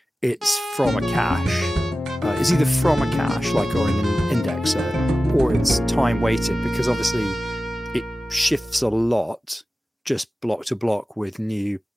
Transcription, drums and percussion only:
0.85 high conga, maracas
1.00 high conga, maracas
1.15 high conga, high timbale, low timbale, claves, maracas
1.30 high conga, maracas
1.46 high conga, low conga, high timbale, claves, maracas
1.61 high conga, high timbale, maracas
1.76 high conga, high timbale, low timbale, maracas
1.91 high conga, maracas
2.06 high conga, high timbale, claves, maracas
2.22 high conga, high timbale, maracas
2.36 high conga, high timbale, low timbale, maracas
2.51 high timbale, claves, maracas
2.66 high conga, maracas
2.82 high conga, high timbale, maracas
2.97 high conga, high timbale, low timbale, maracas
3.12 high conga, high timbale, claves, maracas
3.27 high conga, maracas
3.43 high conga, maracas
3.57 high conga, high timbale, low timbale, claves, maracas
3.73 high conga, maracas
3.88 high conga, low conga, high timbale, claves, maracas
4.03 high conga, high timbale, maracas
4.18 high conga, high timbale, low timbale, maracas
4.34 high conga, maracas
4.48 high conga, high timbale, claves, maracas
4.63 high conga, high timbale, maracas
4.78 high conga, high timbale, maracas
4.94 high conga, claves, maracas
4.99 high timbale
5.08 high conga, high timbale, maracas
5.24 high conga, maracas
5.29 low timbale
5.39 low timbale, maracas
5.50 low timbale
5.54 low conga, claves, maracas
5.60 low timbale
5.69 low conga, low timbale, claves, maracas

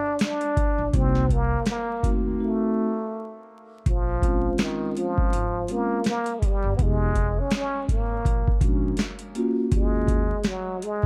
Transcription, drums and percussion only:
0.19 snare, closed hi-hat
0.41 closed hi-hat
0.57 kick, closed hi-hat
0.93 kick, closed hi-hat
1.15 snare
1.29 kick, closed hi-hat
1.66 snare, closed hi-hat
2.03 kick, closed hi-hat
3.86 kick, closed hi-hat
4.22 kick, closed hi-hat
4.58 snare, closed hi-hat
4.97 closed hi-hat
5.18 kick
5.33 closed hi-hat
5.68 closed hi-hat
6.04 snare, closed hi-hat
6.26 closed hi-hat
6.42 kick, closed hi-hat
6.79 kick, closed hi-hat
7.15 kick, closed hi-hat
7.51 snare, closed hi-hat
7.89 kick, closed hi-hat
8.25 kick, closed hi-hat
8.48 kick
8.61 kick, closed hi-hat
8.97 snare, closed hi-hat
9.19 closed hi-hat
9.35 closed hi-hat
9.72 kick, closed hi-hat
10.07 kick, closed hi-hat
10.44 snare, closed hi-hat
10.82 closed hi-hat

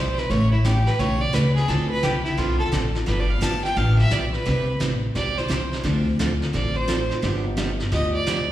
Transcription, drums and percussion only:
0.18 snare
0.30 brush sweep, snare
0.64 snare, hi-hat pedal
0.87 snare
0.99 brush sweep, snare
1.34 snare, hi-hat pedal
1.57 snare
1.68 brush sweep, snare
2.03 snare, hi-hat pedal
2.25 snare
2.38 brush sweep, snare
2.72 snare, hi-hat pedal
2.95 snare
3.07 brush sweep, snare
3.42 snare, hi-hat pedal
3.65 snare
3.76 brush sweep, snare
3.99 snare
4.11 snare, hi-hat pedal
4.33 snare
4.46 brush sweep, snare
4.80 snare, hi-hat pedal
5.15 brush sweep, snare
5.38 snare
5.50 snare, hi-hat pedal
5.73 snare
5.84 brush sweep, snare
6.19 snare, hi-hat pedal
6.42 snare
6.54 brush sweep, snare
6.88 snare, hi-hat pedal
7.11 snare
7.23 brush sweep, snare
7.57 snare, hi-hat pedal
7.79 snare
7.91 brush sweep, snare
8.27 snare, hi-hat pedal

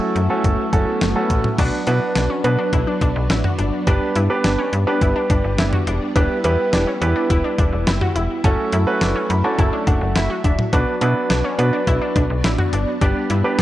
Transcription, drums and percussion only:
0.16 closed hi-hat
0.44 kick, closed hi-hat
0.73 kick, closed hi-hat
1.01 snare, closed hi-hat
1.30 kick, closed hi-hat
1.44 mid tom
1.58 kick, closed hi-hat, crash
1.87 closed hi-hat
2.16 snare, closed hi-hat
2.44 closed hi-hat
2.73 kick, closed hi-hat
3.01 kick, closed hi-hat
3.30 snare, closed hi-hat
3.44 mid tom
3.59 closed hi-hat
3.87 kick, closed hi-hat
4.15 closed hi-hat
4.44 snare, closed hi-hat
4.73 closed hi-hat
5.01 kick, closed hi-hat
5.30 kick, closed hi-hat
5.58 snare, closed hi-hat
5.73 mid tom
5.87 closed hi-hat
6.16 kick, closed hi-hat
6.44 closed hi-hat
6.73 snare, closed hi-hat
7.02 closed hi-hat
7.30 kick, closed hi-hat
7.59 kick, closed hi-hat
7.87 snare, closed hi-hat
8.01 mid tom
8.16 closed hi-hat
8.44 kick, closed hi-hat
8.73 closed hi-hat
9.01 snare, closed hi-hat
9.30 closed hi-hat
9.59 kick, closed hi-hat
9.87 kick, closed hi-hat
10.16 snare, closed hi-hat
10.44 kick, closed hi-hat
10.59 mid tom
10.73 kick, closed hi-hat
11.01 closed hi-hat
11.30 snare, closed hi-hat
11.59 closed hi-hat
11.87 kick, closed hi-hat
12.16 kick, closed hi-hat
12.44 snare, closed hi-hat
12.58 mid tom
12.73 closed hi-hat
13.01 kick, closed hi-hat
13.30 closed hi-hat

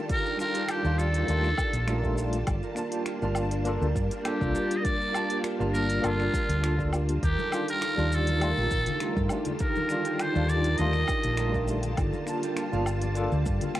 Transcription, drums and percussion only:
0.09 kick, closed hi-hat, shaker
0.26 shaker
0.39 finger snap, shaker
0.55 closed hi-hat, shaker
0.68 finger snap, closed hi-hat, low woodblock, shaker
0.85 shaker
0.99 shaker
1.14 closed hi-hat, shaker
1.28 closed hi-hat, shaker
1.44 finger snap, shaker
1.58 kick, low woodblock, shaker
1.73 closed hi-hat, shaker
1.88 finger snap, closed hi-hat, shaker
2.04 kick, shaker
2.18 shaker
2.33 closed hi-hat, shaker
2.47 kick, closed hi-hat, low woodblock, shaker
2.63 shaker
2.76 finger snap, shaker
2.92 closed hi-hat, shaker
3.06 finger snap, closed hi-hat, shaker
3.22 shaker
3.35 low woodblock, shaker
3.51 closed hi-hat, shaker
3.65 closed hi-hat, shaker
3.82 shaker
3.96 kick, shaker
4.11 closed hi-hat, shaker
4.25 finger snap, closed hi-hat, low woodblock, shaker
4.41 kick, shaker
4.55 shaker
4.71 closed hi-hat, shaker
4.85 kick, closed hi-hat, shaker
5.02 shaker
5.14 finger snap, low woodblock, shaker
5.30 closed hi-hat, shaker
5.44 finger snap, closed hi-hat, shaker
5.61 shaker
5.75 shaker
5.90 closed hi-hat, shaker
6.04 closed hi-hat, low woodblock, shaker
6.20 finger snap, shaker
6.34 kick, shaker
6.50 closed hi-hat, shaker
6.64 finger snap, closed hi-hat, shaker
6.79 kick, shaker
6.93 low woodblock, shaker
7.09 closed hi-hat, shaker
7.23 kick, closed hi-hat, shaker
7.39 high conga, shaker
7.52 finger snap, low woodblock, shaker
7.68 closed hi-hat, shaker
7.82 finger snap, closed hi-hat, shaker
7.98 high conga, shaker
8.12 shaker
8.27 closed hi-hat, high conga, shaker
8.41 closed hi-hat, low woodblock, shaker
8.57 shaker
8.71 kick, shaker
8.86 closed hi-hat, low conga, shaker
9.00 finger snap, closed hi-hat, shaker
9.16 kick, shaker
9.29 low woodblock, shaker
9.45 closed hi-hat, low conga, shaker
9.59 kick, closed hi-hat, shaker
9.76 high conga, shaker
9.89 finger snap, shaker
10.05 closed hi-hat, shaker
10.19 finger snap, closed hi-hat, low woodblock, shaker
10.35 high conga, shaker
10.49 shaker
10.64 closed hi-hat, high conga, shaker
10.78 closed hi-hat, shaker
10.93 finger snap, shaker
11.08 kick, low woodblock, shaker
11.23 closed hi-hat, shaker
11.37 finger snap, closed hi-hat, shaker
11.54 kick, shaker
11.68 shaker
11.83 closed hi-hat, shaker
11.97 kick, closed hi-hat, low woodblock, shaker
12.13 high conga, shaker
12.27 finger snap, shaker
12.43 closed hi-hat, shaker
12.57 finger snap, closed hi-hat, shaker
12.73 high conga, shaker
12.86 low woodblock, shaker
13.02 closed hi-hat, high conga, shaker
13.15 closed hi-hat, shaker
13.32 shaker
13.46 kick, shaker
13.61 closed hi-hat, low conga, shaker
13.75 finger snap, closed hi-hat, low woodblock, shaker

